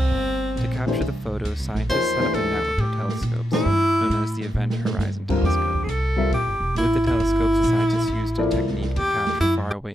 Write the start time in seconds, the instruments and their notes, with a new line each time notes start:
Already playing: upright bass C2, tenor saxophone C4
0.12 upright bass G1
0.56 upright bass A#1, hi-hat pedal, ride
0.72 snare
0.86 grand piano E3 A3 D4 G4 C5, snare
1.00 upright bass C2, ride
1.44 upright bass D2, hi-hat pedal, ride
1.59 upright bass C2
1.74 upright bass A#1, snare
1.89 upright bass E2, grand piano F3 A#3 D#4 G#4 C#5, tenor saxophone C5, ride
2.20 grand piano E3 A3 D4 G4 C5, snare
2.33 upright bass D2, tenor saxophone A4, hi-hat pedal, ride
2.64 ride
2.77 upright bass A2, tenor saxophone G4, ride
3.09 snare
3.21 upright bass A#2, hi-hat pedal, ride
3.52 grand piano E3 A3 D4 G4 C5, tenor saxophone E4, snare, ride
3.66 upright bass G2
4.10 upright bass A2, hi-hat pedal, ride
4.41 snare
4.54 upright bass A#2
4.70 snare
4.85 snare
4.98 upright bass G2, snare, hi-hat pedal
5.29 grand piano D3 G3 C4 F4 A#4, kick, crash
5.42 upright bass E2, tenor saxophone G4, snare
5.74 kick
5.84 upright bass C2, tenor saxophone G#4
5.89 tenor saxophone A4, hi-hat pedal, ride
6.16 grand piano G3 C4 F4 A#4 E5
6.30 upright bass A#1, tenor saxophone G4, ride
6.46 upright bass G1
6.60 upright bass E1
6.75 upright bass A1, tenor saxophone E4, snare, hi-hat pedal, ride
7.06 tenor saxophone E4, kick, ride
7.20 upright bass G1, ride
7.64 upright bass A#1, hi-hat pedal, ride
7.79 snare
7.93 snare, ride
8.08 upright bass A1, ride
8.38 grand piano F3 A#3 E4 A4 D5
8.52 upright bass C2, hi-hat pedal, ride
8.67 snare
8.82 snare
8.96 upright bass E2, tenor saxophone G4, ride
9.27 snare, ride
9.40 upright bass F#2, tenor saxophone E4, hi-hat pedal, ride